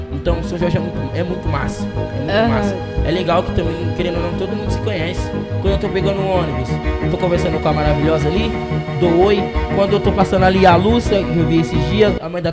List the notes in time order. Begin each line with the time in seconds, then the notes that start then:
Already playing: E3 B3 G4
0.10 E2 B3 E4 G4 E5
0.26 G#1 G#2 D#3 B3 D#4 G#4 B4 D#5 G#5, taiko
0.43 G#2 G#3 B3
0.60 G#1 G#2 G#3 A#5
0.77 G#2 G#3 B3
0.94 G#1 G#2 D#4
1.11 G#2 B3
1.28 G#1 G#2 G#3
1.45 G#2 D#4, taiko
1.62 G#1 G#2 G#3 B3
1.79 G#2 G#3
1.95 G#1 G#2 D#4, taiko
2.13 G#2 B3
2.29 G#1 G#2 G#3
2.47 G#2 D#4, taiko
2.63 G#1 G#2 G#3 B3
2.81 G#2 G#3
2.97 G#1 G#2 D#4, taiko
3.15 G#2 G#3 B3
3.31 G#1 G#2 G#3
3.48 G#2 G#3 B3
3.64 G#1 G#2 D#4
3.82 G#2 B3
3.98 G#1 G#2 G#3
4.15 G#2 D#4, taiko
4.32 G#1 G#2 G#3 B3
4.49 G#2 G#3
4.66 G#1 G#2 D#4, taiko
4.83 G#2 B3
5.00 G#1 G#2 G#3
5.16 G#2 D#4, taiko
5.33 G#1 G#2 G#3 B3
5.50 G#2 G#3
5.66 D#2 D#3 A#3 D#4 F#4 A#4 D#5 F#5, taiko
5.82 D#3 A#3
5.99 D#2 D#3 F#3
6.16 D#3 A#3
6.33 D#2 D#3 D#4
6.50 D#2 D#3 A#3, taiko low
6.66 D#2 D#3 F#3
6.83 D#2 D#3 D#4, taiko
6.99 D#2 D#3 A#3 A#4
7.18 D#3 F#3, taiko low
7.35 D#2 D#3 D#4, taiko
7.51 D#2 D#3 A#3, taiko low
7.68 D#2 D#3 F#3
7.85 D#2 D#3 D#4, taiko
8.02 D#2 D#3 A#3
8.19 D#2 D#3 F#3, taiko low
8.36 D#2 D#3 D#4, taiko
8.53 D#3 A#3
8.69 D#2 D#3 F#3
8.87 D#3 A#3
9.03 D#2 D#3 D#4
9.21 D#2 D#3 A#3, taiko low
9.37 D#2 D#3 F#3 F#4 F#5
9.53 D#2 D#3 D#4, taiko
9.70 D#2 D#3 A#3
9.87 D#3 F#3, taiko low
10.04 D#2 D#3 D#4 D#5, taiko
10.21 D#2 D#3 A#3, taiko low
10.38 D#2 D#3 F#3, taiko mid
10.55 D#2 D#3 D#4, taiko mid
10.71 D#2 D#3 A#3, taiko low-mid
10.89 D#2 D#3 F#3, taiko low
11.05 B1 B2 D#3 B3 D#4 F#4 B4 F#5, taiko
11.23 B2 B3
11.39 B1 B2 F#3 B3
11.56 B2 B3
11.73 B1 B2 D#4
11.90 B2 B3, taiko low
12.06 B1 B2 F#3 B3 C#5